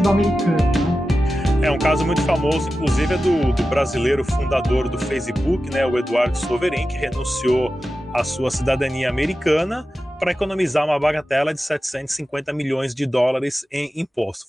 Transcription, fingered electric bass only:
0.05 0.33 F1 loud
0.59 1.00 F1 medium
1.10 1.38 C2 medium
1.45 1.74 C2 loud
1.82 2.10 B1 medium
2.17 2.52 C2 medium
2.52 2.80 D2 loud
2.88 3.31 F1 medium
3.43 3.55 G1 medium
3.59 3.87 D#2 medium
3.94 4.22 D2 medium
4.29 4.57 D#2 loud
4.65 5.22 C2 medium
5.36 5.93 F1 medium
6.26 6.42 A1 medium
6.42 6.70 C2 medium
6.78 7.06 A1 medium
7.12 7.41 C2 medium
7.49 7.77 G1 medium
7.85 8.13 A1 medium
8.20 8.48 F1 medium
8.54 8.98 F1 loud
9.09 9.22 G1 medium
9.26 9.54 D#2 medium
9.61 9.89 D2 medium
9.95 10.24 D#2 medium
10.32 11.04 C2 medium
11.02 11.59 F1 medium
11.93 12.06 A1 medium
12.09 12.37 C2 medium
12.44 12.79 A1 medium
12.79 13.07 C2 medium
13.16 13.44 G1 medium
13.50 13.79 A1 medium
13.86 14.14 A1 medium

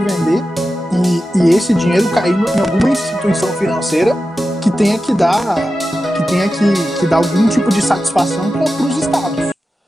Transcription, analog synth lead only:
0.00 0.53 G#4 medium
1.75 2.25 B4 loud
2.23 2.72 E5 loud
2.71 3.20 D#5 loud
3.18 3.44 C#5 medium
3.42 4.14 B4 medium
5.57 6.01 E5 loud
6.04 6.53 D#5 loud
6.52 7.01 C#5 loud
6.99 7.25 B4 medium
7.23 8.18 G#4 medium
9.38 9.52 C#5 loud

